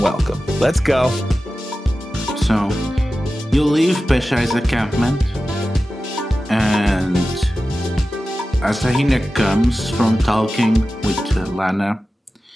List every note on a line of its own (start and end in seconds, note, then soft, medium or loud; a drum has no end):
0.00 4.10 D5 medium
0.00 4.10 D6 medium
0.06 0.44 G3 medium
0.06 0.44 A#3 medium
0.06 0.45 D4 medium
0.06 0.45 F4 medium
0.06 0.45 A4 medium
0.06 muted slap bass stroke soft
0.06 closed hi-hat medium
0.06 high woodblock medium
0.19 0.37 G1 loud
0.19 kick loud
0.19 snare loud
0.19 closed hi-hat medium
0.34 closed hi-hat medium
0.47 0.65 G1 loud
0.47 0.58 G3 loud
0.47 0.58 A#3 medium
0.47 0.58 D4 medium
0.47 0.58 F4 medium
0.47 0.57 G4 medium
0.47 0.59 A4 loud
0.47 open hi-hat loud
0.61 0.71 G4 medium
0.61 closed hi-hat medium
0.75 0.91 G2 medium
0.75 kick loud
0.75 closed hi-hat medium
0.89 1.05 F1 medium
0.89 1.14 G3 loud
0.89 1.14 A#3 medium
0.89 1.14 D4 medium
0.89 1.14 F4 medium
0.89 1.14 A4 loud
0.89 closed hi-hat medium
1.03 1.36 G2 medium
1.03 1.17 F4 medium
1.03 open hi-hat loud
1.17 1.28 G3 medium
1.17 1.28 A#3 medium
1.17 1.28 D4 medium
1.17 1.28 F4 medium
1.17 1.28 A4 medium
1.17 closed hi-hat medium
1.30 kick loud
1.30 snare loud
1.30 closed hi-hat medium
1.45 1.83 G3 medium
1.45 1.83 A#3 medium
1.45 1.84 D4 medium
1.45 1.84 F4 medium
1.45 1.84 A4 loud
1.58 open hi-hat loud
1.72 closed hi-hat medium
1.72 high woodblock medium
1.86 2.25 G3 medium
1.86 2.25 A3 medium
1.86 2.25 C4 medium
1.86 2.25 E4 medium
1.86 2.25 A4 loud
1.86 kick loud
1.86 closed hi-hat medium
2.01 closed hi-hat medium
2.14 2.28 A1 loud
2.14 open hi-hat loud
2.28 2.67 G3 medium
2.28 2.67 A3 medium
2.28 2.67 C4 medium
2.28 2.42 D4 loud
2.28 2.67 E4 medium
2.28 2.67 A4 medium
2.28 muted slap bass stroke soft
2.28 closed hi-hat medium
2.28 high woodblock medium
2.41 2.59 A1 medium
2.41 kick loud
2.41 snare loud
2.41 closed hi-hat medium
2.56 closed hi-hat soft
2.69 2.87 A1 medium
2.69 2.80 G3 loud
2.69 2.80 A3 medium
2.69 2.80 C4 medium
2.69 3.26 C4 loud
2.69 2.81 E4 medium
2.69 2.81 A4 loud
2.69 snare medium
2.69 open hi-hat loud
2.84 closed hi-hat medium
2.98 3.13 A2 medium
2.98 kick loud
2.98 closed hi-hat medium
3.11 3.27 G1 medium
3.11 3.23 G3 loud
3.11 3.23 A3 medium
3.11 3.23 C4 medium
3.11 3.23 E4 medium
3.11 3.23 A4 loud
3.11 closed hi-hat soft
3.25 3.59 A2 loud
3.25 3.36 G3 medium
3.25 3.36 A3 medium
3.25 3.36 C4 medium
3.25 3.36 E4 medium
3.25 3.36 A4 medium
3.25 open hi-hat loud
3.39 closed hi-hat medium
3.52 kick loud
3.52 snare loud
3.52 closed hi-hat medium
3.67 4.05 G3 loud
3.67 4.05 A3 medium
3.67 4.06 C4 medium
3.67 4.06 E4 medium
3.67 4.06 A4 loud
3.67 closed hi-hat medium
3.81 open hi-hat loud
3.95 closed hi-hat medium
3.95 high woodblock medium
4.08 4.47 G3 medium
4.08 4.47 A#3 medium
4.08 4.48 D4 medium
4.08 4.48 F4 medium
4.08 11.58 G4 medium
4.08 4.48 A4 loud
4.08 11.58 G5 medium
4.08 kick loud
4.08 closed hi-hat medium
4.23 closed hi-hat medium
4.37 4.50 G1 loud
4.37 open hi-hat loud
4.50 4.89 G3 medium
4.50 4.89 A#3 medium
4.50 4.89 D4 medium
4.50 4.89 F4 medium
4.50 4.90 A4 medium
4.50 muted slap bass stroke soft
4.50 closed hi-hat medium
4.50 high woodblock medium
4.64 4.82 G1 medium
4.64 kick loud
4.64 snare loud
4.64 closed hi-hat loud
4.79 closed hi-hat medium
4.92 5.09 G1 loud
4.92 5.03 G3 loud
4.92 5.03 A#3 medium
4.92 5.03 D4 medium
4.92 5.03 F4 medium
4.92 5.01 G4 medium
4.92 5.03 A4 loud
4.92 open hi-hat loud
5.07 5.15 G4 medium
5.07 closed hi-hat medium
5.20 5.36 G2 medium
5.20 kick loud
5.20 closed hi-hat medium
5.34 5.50 F1 medium
5.34 5.58 G3 loud
5.34 5.59 A#3 medium
5.34 5.59 D4 medium
5.34 5.59 F4 medium
5.34 5.59 A4 loud
5.34 closed hi-hat medium
5.48 5.81 G2 medium
5.48 5.62 F4 medium
5.48 open hi-hat loud
5.62 5.72 G3 medium
5.62 5.72 A#3 medium
5.62 5.73 D4 medium
5.62 5.73 F4 medium
5.62 5.73 A4 medium
5.62 closed hi-hat medium
5.75 kick loud
5.75 snare loud
5.75 closed hi-hat medium
5.89 6.28 G3 medium
5.89 6.28 C4 medium
5.89 6.28 E4 medium
5.89 6.28 F4 medium
5.89 6.28 A4 medium
6.04 open hi-hat loud
6.17 6.26 D4 medium
6.17 closed hi-hat medium
6.17 high woodblock medium
6.30 6.69 G3 medium
6.30 6.69 C4 medium
6.30 6.40 D4 medium
6.30 6.69 E4 medium
6.30 6.70 F4 medium
6.30 6.70 A4 loud
6.30 kick loud
6.30 closed hi-hat medium
6.45 closed hi-hat soft
6.59 6.72 F1 loud
6.59 open hi-hat loud
6.72 7.11 G3 medium
6.72 7.11 C4 medium
6.72 7.11 E4 medium
6.72 7.11 F4 medium
6.72 7.12 A4 medium
6.72 muted slap bass stroke soft
6.72 closed hi-hat medium
6.72 high woodblock medium
6.86 7.04 F1 loud
6.86 kick loud
6.86 snare loud
6.86 closed hi-hat medium
7.00 closed hi-hat medium
7.14 7.32 F1 medium
7.14 7.25 G3 loud
7.14 7.25 C4 medium
7.14 7.25 E4 medium
7.14 7.25 F4 medium
7.14 7.24 F4 medium
7.14 7.25 A4 loud
7.14 snare medium
7.14 open hi-hat loud
7.29 7.37 F4 medium
7.29 closed hi-hat medium
7.43 7.58 F2 medium
7.43 kick loud
7.43 closed hi-hat medium
7.56 7.72 C2 medium
7.56 7.80 G3 medium
7.56 7.81 C4 medium
7.56 7.81 E4 medium
7.56 7.81 F4 medium
7.56 7.81 A4 loud
7.56 closed hi-hat medium
7.70 8.03 F2 medium
7.70 open hi-hat medium
7.84 7.94 G3 medium
7.84 7.94 C4 medium
7.84 7.95 E4 medium
7.84 7.95 F4 medium
7.84 7.95 A4 medium
7.84 closed hi-hat medium
7.98 kick medium
7.98 snare loud
7.98 closed hi-hat loud
8.12 8.50 G3 medium
8.12 8.50 C4 medium
8.12 8.50 E4 medium
8.12 8.50 F4 medium
8.12 8.21 G4 medium
8.12 8.50 A4 loud
8.12 closed hi-hat medium
8.26 8.35 G4 medium
8.26 open hi-hat loud
8.39 closed hi-hat medium
8.39 high woodblock medium
8.53 8.92 G3 medium
8.53 8.92 A#3 medium
8.53 8.92 D4 medium
8.53 8.92 F4 medium
8.53 8.92 A4 loud
8.53 kick loud
8.53 closed hi-hat medium
8.67 closed hi-hat medium
8.81 8.95 G1 loud
8.81 open hi-hat loud
8.95 9.33 G3 medium
8.95 9.33 A#3 medium
8.95 9.33 D4 medium
8.95 9.33 F4 medium
8.95 9.34 A4 medium
8.95 muted slap bass stroke soft
8.95 closed hi-hat medium
8.95 high woodblock medium
9.09 9.26 G1 loud
9.09 kick loud
9.09 snare loud
9.09 closed hi-hat medium
9.23 closed hi-hat medium
9.36 9.54 G1 medium
9.36 9.47 G3 loud
9.36 9.47 A#3 medium
9.36 9.47 D4 medium
9.36 9.47 F4 medium
9.36 9.46 G4 medium
9.36 9.47 A4 loud
9.36 open hi-hat loud
9.51 9.60 G4 medium
9.51 closed hi-hat medium
9.64 9.80 G2 loud
9.64 kick loud
9.64 closed hi-hat medium
9.78 9.94 F1 medium
9.78 10.03 G3 loud
9.78 10.03 A#3 medium
9.78 10.03 D4 medium
9.78 10.03 F4 medium
9.78 10.03 A4 loud
9.78 closed hi-hat medium
9.92 10.25 G2 loud
9.92 10.06 F4 medium
9.92 open hi-hat loud
10.06 10.17 G3 medium
10.06 10.17 A#3 medium
10.06 10.17 D4 medium
10.06 10.17 F4 medium
10.06 10.17 A4 medium
10.06 closed hi-hat medium
10.20 kick loud
10.20 snare loud
10.20 closed hi-hat medium
10.34 10.72 G3 medium
10.34 10.72 A#3 medium
10.34 10.72 D4 medium
10.34 10.72 F4 medium
10.34 10.73 A4 medium
10.48 open hi-hat loud
10.61 closed hi-hat medium
10.61 high woodblock medium
10.75 11.14 G3 medium
10.75 11.14 A3 medium
10.75 11.14 C4 medium
10.75 11.14 E4 medium
10.75 11.14 A4 loud
10.75 kick loud
10.75 closed hi-hat loud
10.89 closed hi-hat medium
11.03 11.17 A1 loud
11.03 open hi-hat loud
11.17 11.56 G3 medium
11.17 11.56 A3 medium
11.17 11.56 C4 medium
11.17 11.31 D4 medium
11.17 11.56 E4 medium
11.17 11.56 A4 medium
11.17 muted slap bass stroke soft
11.17 closed hi-hat medium
11.17 high woodblock medium
11.30 11.48 A1 loud
11.30 kick loud
11.30 snare loud
11.30 closed hi-hat loud
11.45 closed hi-hat medium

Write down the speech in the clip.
welcome. Let's go. So, you leave Peshai's encampment, and Asahina comes from talking with uh, Lana,